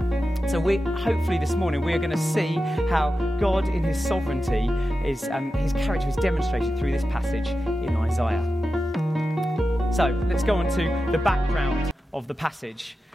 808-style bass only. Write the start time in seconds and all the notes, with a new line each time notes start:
0.01 A#1
1.07 D#2
2.13 D#3
2.77 A#1
3.41 A#1
3.95 C2
4.48 F#1
5.54 F#1
6.18 A#1
6.60 C2
6.82 A#1
7.88 D#2
8.94 D#3
9.58 A#1
10.22 A#1
10.76 C2
11.28 F#1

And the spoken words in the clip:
So, we, hopefully, this morning we are going to see how God, in his sovereignty, is, um, his character is demonstrated through this passage in Isaiah. So, let's go on to the background of the passage.